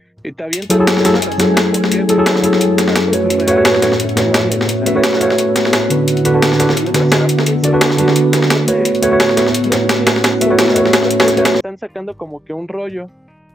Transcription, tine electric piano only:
0.70 0.77 F#3 medium
0.70 0.77 E4 medium
0.70 0.78 G#4 medium
0.70 0.78 A4 medium
0.79 1.03 F#3 medium
0.79 1.03 E4 medium
0.79 1.03 G#4 medium
0.79 1.03 A4 medium
1.04 1.15 F#3 medium
1.04 1.15 E4 medium
1.04 1.15 G#4 medium
1.04 1.15 A4 medium
1.38 2.06 F#3 medium
1.38 2.07 E4 medium
1.38 2.07 G#4 medium
1.38 2.08 A4 medium
2.08 2.16 F#3 medium
2.08 2.16 E4 medium
2.08 2.16 G#4 medium
2.08 2.17 A4 medium
2.18 2.41 F#3 medium
2.18 2.42 E4 medium
2.18 2.42 G#4 medium
2.18 2.42 A4 medium
2.42 3.10 F#3 medium
2.42 3.11 E4 medium
2.42 3.11 G#4 medium
2.42 3.12 A4 medium
3.12 3.46 A3 medium
3.12 3.46 F#4 medium
3.12 3.46 B4 medium
3.12 3.46 C#5 medium
3.47 3.55 A3 medium
3.47 3.55 F#4 medium
3.47 3.55 B4 medium
3.47 3.55 C#5 medium
3.56 3.80 A3 medium
3.56 3.80 F#4 medium
3.56 3.81 B4 medium
3.56 3.81 C#5 medium
3.82 3.92 A3 medium
3.82 3.92 F#4 medium
3.82 3.93 B4 medium
3.82 3.93 C#5 medium
4.16 4.84 A3 medium
4.16 4.84 F#4 medium
4.16 4.85 B4 medium
4.16 4.85 C#5 medium
4.86 4.93 A3 medium
4.86 4.93 F#4 medium
4.86 4.94 B4 medium
4.86 4.94 E5 medium
4.95 5.19 A3 medium
4.95 5.19 F#4 medium
4.95 5.19 B4 medium
4.95 5.20 C#5 medium
5.20 5.88 A3 medium
5.20 5.88 F#4 medium
5.20 5.89 B4 medium
5.20 5.89 C#5 medium
5.90 6.23 D3 medium
5.90 6.23 D4 medium
5.90 6.24 F#4 medium
5.90 6.24 B4 medium
6.24 6.32 D3 medium
6.24 6.32 D4 medium
6.24 6.32 F#4 medium
6.24 6.33 B4 medium
6.34 6.58 D3 medium
6.34 6.58 D4 medium
6.34 6.58 F#4 medium
6.34 6.58 B4 medium
6.59 6.70 D3 medium
6.59 6.70 D4 medium
6.59 6.70 F#4 medium
6.59 6.70 B4 medium
6.93 7.61 D3 medium
6.93 7.62 D4 medium
6.93 7.62 F#4 medium
6.93 7.63 B4 medium
7.63 7.71 D3 medium
7.63 7.71 D4 medium
7.63 7.71 F#4 medium
7.63 7.72 D5 medium
7.73 7.96 D3 medium
7.73 7.97 D4 medium
7.73 7.97 F#4 medium
7.73 7.97 B4 medium
7.97 8.65 D3 medium
7.97 8.66 D4 medium
7.97 8.66 F#4 medium
7.97 8.67 B4 medium
8.67 9.00 A3 medium
8.67 9.01 F#4 medium
8.67 9.01 B4 medium
8.67 9.01 C#5 medium
9.02 9.09 A3 medium
9.02 9.10 F#4 medium
9.02 9.10 B4 medium
9.02 9.10 C#5 loud
9.11 9.35 A3 medium
9.11 9.35 F#4 medium
9.11 9.36 B4 medium
9.11 9.36 C#5 medium
9.37 9.47 A3 medium
9.37 9.47 F#4 medium
9.37 9.48 B4 medium
9.37 9.48 C#5 medium
9.71 10.39 A3 medium
9.71 10.39 F#4 medium
9.71 10.40 B4 medium
9.71 10.40 C#5 medium
10.41 10.48 A3 medium
10.41 10.48 F#4 medium
10.41 10.49 B4 medium
10.41 10.49 E5 medium
10.50 10.74 A3 medium
10.50 10.74 F#4 medium
10.50 10.74 B4 medium
10.50 10.75 C#5 medium
10.75 11.18 A3 medium
10.75 11.18 F#4 medium
10.75 11.19 B4 medium
10.75 11.19 C#5 medium
11.19 11.29 A3 medium
11.19 11.29 F#4 medium
11.19 11.29 B4 medium
11.19 11.29 C#5 medium
11.37 11.61 A3 medium
11.37 11.61 F#4 medium
11.37 11.61 B4 medium
11.37 11.61 C#5 loud

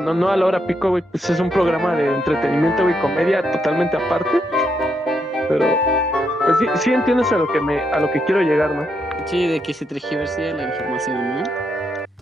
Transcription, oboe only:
0.07 0.94 F5 medium
1.23 1.35 F4 medium
1.51 1.57 G4 medium
1.65 1.77 A#4 medium
1.78 1.84 A4 medium
1.92 2.07 A#4 medium
2.06 2.34 C5 medium
2.33 2.63 A#4 medium
2.61 2.90 A4 medium
2.88 3.18 G4 medium
3.17 3.43 F4 medium
3.43 3.56 C5 medium
3.71 3.83 C5 medium
3.98 4.10 G4 medium
4.25 4.37 G4 medium
4.52 4.64 G4 medium
4.79 4.91 G4 medium
5.06 5.18 G4 medium
5.33 5.45 G4 medium
5.60 5.72 G4 medium
5.87 5.99 G4 medium
6.13 6.25 A4 medium
6.40 6.52 A4 medium
6.67 6.79 C5 medium
6.94 7.06 C5 medium
7.21 7.33 A#4 medium
7.48 7.60 A#4 medium
7.76 8.27 C5 medium
8.32 8.87 C5 medium
8.88 9.73 A#4 medium
10.03 10.55 D4 medium
10.58 11.13 D4 medium
11.14 12.05 D4 medium

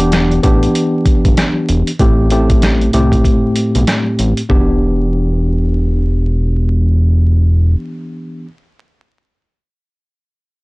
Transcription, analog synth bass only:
0.00 0.39 E1 loud
0.44 0.68 A1 medium
1.25 1.35 G1 medium
1.69 1.83 E1 medium
2.00 2.89 A1 loud
2.94 3.18 C2 medium
3.75 3.85 B1 loud
4.19 4.34 A1 medium
4.50 7.76 E1 loud

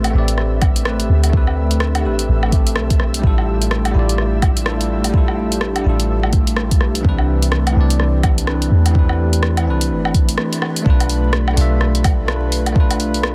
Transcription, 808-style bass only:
0.00 0.13 A1 medium
0.14 1.08 A1 medium
1.09 2.06 D2 medium
2.05 2.27 A1 medium
2.29 2.78 A1 medium
2.76 3.23 B1 medium
3.24 3.94 A1 loud
3.95 5.84 A1 medium
5.86 6.73 A1 medium
6.72 7.03 B1 medium
7.05 7.75 C2 loud
7.76 8.70 C2 medium
8.71 9.68 E2 medium
9.66 9.92 C2 loud
9.90 10.37 G1 medium
10.86 11.56 B1 loud
11.57 13.34 B1 medium

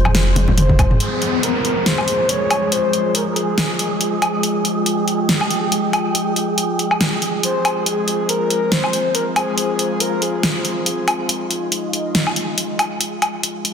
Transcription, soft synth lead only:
0.58 0.98 C5 loud
1.01 1.45 G#4 medium
1.43 1.88 A#4 medium
1.86 2.31 C5 loud
2.29 2.72 C#5 loud
2.72 3.12 C5 loud
3.15 3.22 A#4 medium
3.30 3.38 A#4 medium
3.36 4.22 G#4 medium
7.44 7.83 C5 loud
7.87 8.31 G#4 medium
8.29 8.74 A#4 medium
8.72 9.14 C5 loud
9.15 9.24 A#4 loud
9.36 10.02 G#4 medium
10.00 10.23 A#4 medium
10.21 11.07 G#4 medium

